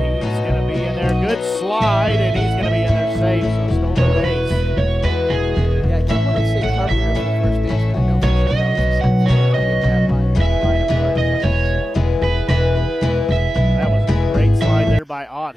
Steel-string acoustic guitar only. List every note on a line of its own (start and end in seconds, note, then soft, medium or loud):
0.00 0.20 B2 medium
0.00 0.21 F#3 medium
0.00 0.22 B3 medium
0.00 0.22 D#4 medium
0.00 0.23 F#4 medium
0.21 0.75 B2 medium
0.21 0.73 F#3 medium
0.21 0.74 B3 medium
0.21 0.75 D#4 medium
0.21 0.76 F#4 medium
0.74 1.01 F#3 medium
0.74 1.02 B3 medium
0.74 1.02 D#4 medium
0.74 1.01 F#4 medium
1.02 1.29 B3 soft
1.02 1.29 D#4 soft
1.02 1.29 F#4 medium
1.29 1.55 B2 medium
1.29 1.56 F#3 medium
1.29 1.56 B3 medium
1.29 1.55 D#4 medium
1.29 1.54 F#4 medium
1.55 1.82 B3 soft
1.55 1.82 D#4 soft
1.55 1.82 F#4 soft
1.81 2.08 A2 medium
1.81 2.09 E3 medium
1.81 2.09 A3 medium
1.81 2.09 C#4 medium
1.81 2.08 E4 medium
1.81 2.08 A4 medium
2.09 2.33 A3 soft
2.09 2.34 C#4 soft
2.09 2.35 E4 soft
2.09 2.36 A4 soft
2.34 2.87 A3 medium
2.34 2.87 C#4 medium
2.34 2.89 E4 medium
2.34 2.88 A4 medium
2.87 3.41 A2 medium
2.87 3.71 E3 medium
2.87 3.40 A3 medium
2.87 3.42 C#4 medium
2.87 3.44 E4 medium
2.87 3.43 A4 medium
3.41 3.69 A3 medium
3.41 3.70 C#4 medium
3.41 3.69 E4 medium
3.41 3.68 A4 medium
3.68 3.95 B3 soft
3.68 3.96 E4 soft
3.68 3.95 F#4 soft
3.96 4.23 E3 medium
3.96 4.23 G#3 medium
3.96 4.23 B3 medium
3.96 4.23 E4 medium
3.96 4.20 F#4 medium
4.22 4.48 B3 soft
4.22 4.49 E4 soft
4.22 4.49 F#4 soft
4.48 5.02 G#3 medium
4.48 5.02 B3 medium
4.48 5.03 E4 medium
4.48 5.04 F#4 medium
5.02 5.56 E3 medium
5.02 5.54 G#3 medium
5.02 5.56 B3 medium
5.02 5.57 E4 medium
5.02 5.57 F#4 medium
5.56 6.09 G#3 medium
5.56 6.09 B3 medium
5.56 6.08 E4 medium
5.56 6.10 F#4 medium
6.08 6.35 A2 medium
6.08 6.36 E3 medium
6.08 6.36 A3 medium
6.08 6.35 C#4 medium
6.08 6.34 E4 medium
6.08 6.33 A4 medium
6.34 6.60 A3 soft
6.34 6.61 C#4 soft
6.34 6.62 E4 soft
6.34 6.62 A4 soft
6.61 6.89 A3 medium
6.61 6.89 C#4 medium
6.61 6.89 E4 medium
6.61 6.87 A4 medium
6.89 7.14 A3 soft
6.89 7.14 C#4 soft
6.89 7.15 E4 soft
6.89 7.15 A4 soft
7.15 7.69 A2 medium
7.15 7.69 E3 medium
7.15 7.66 A3 medium
7.15 7.68 C#4 medium
7.15 7.69 E4 medium
7.15 7.70 A4 medium
7.67 7.95 A3 medium
7.67 7.94 C#4 medium
7.67 7.95 E4 medium
7.67 7.94 A4 medium
7.94 8.21 F#3 soft
7.94 8.22 B3 soft
7.94 8.21 C#4 soft
7.94 8.22 F#4 medium
8.21 8.49 B2 medium
8.21 8.49 D#3 medium
8.21 8.49 F#3 medium
8.21 8.49 B3 medium
8.21 8.48 C#4 medium
8.21 8.47 F#4 medium
8.48 8.74 F#3 soft
8.48 8.76 B3 soft
8.48 8.76 C#4 soft
8.48 8.76 F#4 medium
8.75 9.28 F#3 medium
8.75 9.29 B3 medium
8.75 9.29 C#4 medium
8.75 9.30 F#4 medium
9.28 9.82 B2 medium
9.28 9.82 D#3 medium
9.28 9.80 F#3 medium
9.28 9.81 B3 medium
9.28 9.83 C#4 medium
9.28 9.83 F#4 medium
9.81 10.35 F#3 medium
9.81 10.35 B3 medium
9.81 10.36 C#4 medium
9.81 10.37 F#4 medium
10.35 10.62 E3 medium
10.35 10.62 G#3 medium
10.35 10.63 B3 medium
10.35 10.62 E4 medium
10.35 10.60 G#4 medium
10.61 10.89 B3 soft
10.61 10.89 E4 soft
10.61 10.89 G#4 soft
10.88 11.15 E3 medium
10.88 11.16 G#3 medium
10.88 11.16 B3 medium
10.88 11.15 E4 medium
10.88 11.14 G#4 medium
11.15 11.41 B3 soft
11.15 11.41 E4 soft
11.15 11.42 G#4 medium
11.40 11.94 G#3 medium
11.40 11.94 B3 medium
11.40 11.95 E4 medium
11.40 11.95 G#4 medium
11.94 12.22 E3 medium
11.94 12.22 G#3 medium
11.94 12.22 B3 medium
11.94 12.22 E4 medium
11.94 12.20 G#4 medium
12.21 12.49 B3 soft
12.21 12.49 E4 medium
12.21 12.48 G#4 medium
12.48 12.75 E3 medium
12.48 12.76 G#3 medium
12.48 12.76 B3 medium
12.48 12.76 E4 medium
12.48 12.74 G#4 medium
12.75 13.01 B3 soft
12.75 13.02 E4 medium
12.75 13.02 G#4 soft
13.01 13.28 E3 medium
13.01 13.29 G#3 medium
13.01 13.29 B3 medium
13.01 13.29 E4 medium
13.01 13.27 G#4 loud
13.28 13.54 B3 soft
13.28 13.55 E4 soft
13.28 13.55 G#4 soft
13.54 14.07 G#3 medium
13.54 14.08 B3 medium
13.54 14.08 E4 medium
13.54 14.08 G#4 medium
14.07 14.34 E3 medium
14.07 14.35 G#3 medium
14.07 14.35 B3 medium
14.07 14.34 E4 medium
14.07 14.33 G#4 loud
14.34 14.62 B3 medium
14.34 14.61 E4 medium
14.34 14.61 G#4 medium
14.61 14.88 A2 medium
14.61 14.88 E3 medium
14.61 14.88 A3 medium
14.61 14.88 C#4 medium
14.61 14.86 E4 medium
14.61 14.85 A4 medium
14.87 14.99 A3 soft
14.87 14.99 C#4 medium
14.87 14.99 E4 soft
14.87 14.99 A4 medium